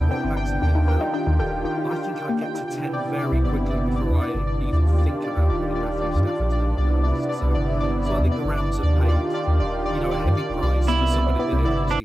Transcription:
Already playing: analog synth pad C3 B3 D4 E4, synth texture G5
0.11 synth arpeggio sound C4
0.24 sub bass G1, synth arpeggio sound C4
0.37 synth arpeggio sound D4
0.62 sub bass D#2, analog synth pad D#3 F4 G4, synth arpeggio sound D4
0.75 synth arpeggio sound D#4
0.88 synth arpeggio sound A#4
1.01 synth arpeggio sound D#4
1.14 synth arpeggio sound D4
1.26 sub bass D#2, synth arpeggio sound D#3
1.39 sub bass D#1, synth arpeggio sound A4
1.65 synth arpeggio sound D#4
1.78 synth arpeggio sound D#4
1.91 synth arpeggio sound A#4
2.29 synth arpeggio sound A#3
2.42 synth arpeggio sound D#4
2.55 synth arpeggio sound D#4
2.67 analog synth pad C3 B3 D4 E4, synth texture D5
3.31 sub bass C2
3.44 sub bass G1
4.08 sub bass E2
4.34 sub bass G1
4.73 sub bass D#2, analog synth pad D#3 F4 G4
5.37 sub bass D#2
5.50 sub bass D#1
6.14 sub bass G2
6.39 sub bass A#1
6.78 sub bass C2, analog synth pad C3 B3 E4
7.42 sub bass C2
7.54 sub bass G1
8.19 sub bass E2
8.44 sub bass G1
8.83 sub bass D#2, analog synth pad D#3 F4 G4
9.47 sub bass D#2
9.60 sub bass D#1
10.24 sub bass G2
10.49 sub bass D#1
10.62 sub bass C2
10.88 analog synth pad C3 B3 E4, synth arpeggio sound B3, clean electric guitar E4
11.01 synth arpeggio sound C4
11.14 synth arpeggio sound G4
11.27 synth arpeggio sound C4
11.39 synth arpeggio sound B3
11.52 sub bass C2, synth arpeggio sound C3
11.65 sub bass G1, synth arpeggio sound E4
11.91 synth arpeggio sound C4, clean electric guitar D4

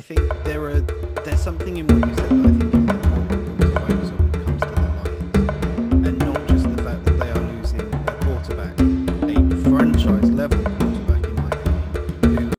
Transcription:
0.16 bombo low, cowbell, djembe bass
0.31 bombo rim
0.45 bombo rim, cowbell, djembe tone
0.60 bombo rim
0.74 bombo low, djembe bass
0.89 cowbell, djembe slap
1.03 djembe tone
1.17 bombo rim, cowbell
1.32 bombo rim, bombo low, djembe slap, djembe bass
1.60 cowbell, djembe tone
1.75 djembe slap
1.89 talking drum A#3, bombo low, cowbell, high conga, low conga, djembe bass
2.03 bombo rim
2.17 cowbell, djembe slap, djembe tone, high conga
2.31 talking drum C4
2.44 talking drum A#3, bombo low, djembe bass
2.61 cowbell, high conga
2.73 talking drum A#3, djembe slap, djembe tone, low conga
2.88 talking drum G3, bombo rim, cowbell, djembe slap
3.03 bombo low, djembe slap, high conga, djembe bass
3.16 talking drum F3, djembe slap
3.30 talking drum G3, cowbell, djembe tone
3.47 high conga
3.59 talking drum F3, bombo low, cowbell, high conga, low conga, djembe bass
3.72 talking drum F3 G3
3.76 bombo rim
3.89 talking drum G3, cowbell, djembe slap, high conga, djembe tone
4.03 talking drum F3
4.19 bombo low, djembe bass
4.34 cowbell, high conga
4.47 djembe slap, djembe tone, low conga
4.62 bombo rim, cowbell
4.77 bombo low, djembe slap, high conga, djembe bass
4.92 djembe slap
5.05 cowbell, djembe tone
5.21 high conga
5.34 talking drum G3, bombo low, cowbell, high conga, djembe bass, low conga
5.49 bombo rim
5.62 cowbell, djembe slap, djembe tone, high conga
5.78 talking drum A#3
5.91 talking drum C4, bombo low, djembe bass
6.06 cowbell, high conga
6.20 talking drum D4, djembe slap, djembe tone, low conga
6.35 bombo rim, cowbell, djembe slap
6.49 talking drum C4, bombo low, djembe slap, high conga, djembe bass
6.64 talking drum A#3, djembe slap
6.78 cowbell, djembe tone
6.92 high conga
7.06 talking drum F3, bombo low, cowbell, low conga, djembe bass
7.21 bombo rim
7.35 bombo rim, cowbell, djembe slap, high conga, djembe tone
7.50 bombo rim
7.64 bombo rim, djembe slap, djembe bass
7.78 bombo rim, cowbell, high conga
7.93 djembe slap, high conga, djembe tone, low conga
8.07 bombo rim, cowbell
8.21 bombo low, djembe slap, high conga
8.36 bombo rim, high conga
8.50 bombo rim, cowbell, djembe tone, high conga
8.64 high conga
8.78 talking drum C4, bombo low, cowbell, high conga, low conga, djembe bass
9.08 cowbell, djembe slap, high conga, djembe tone
9.22 talking drum D4
9.36 talking drum C4, bombo low, djembe bass
9.50 cowbell, high conga
9.64 talking drum C4, djembe slap, djembe tone, low conga
9.80 talking drum A#3, bombo rim, cowbell, djembe slap
9.94 bombo low, djembe slap, high conga, djembe bass
10.04 talking drum A#3, djembe slap
10.09 talking drum G3
10.23 talking drum A#3, djembe tone
10.37 high conga
10.51 talking drum G3, bombo low, cowbell, high conga, djembe bass, low conga
10.66 talking drum G3, bombo rim
10.80 talking drum A#3, cowbell, djembe slap, high conga, djembe tone
10.96 talking drum G3
11.08 bombo low, djembe bass
11.24 cowbell
11.37 djembe slap, djembe tone, low conga
11.52 bombo rim, cowbell, djembe slap
11.66 bombo low, djembe slap, high conga, djembe bass
11.80 djembe slap
11.94 cowbell, djembe tone
12.09 high conga
12.23 talking drum A#3, bombo low, cowbell, high conga, djembe bass, low conga
12.37 bombo rim

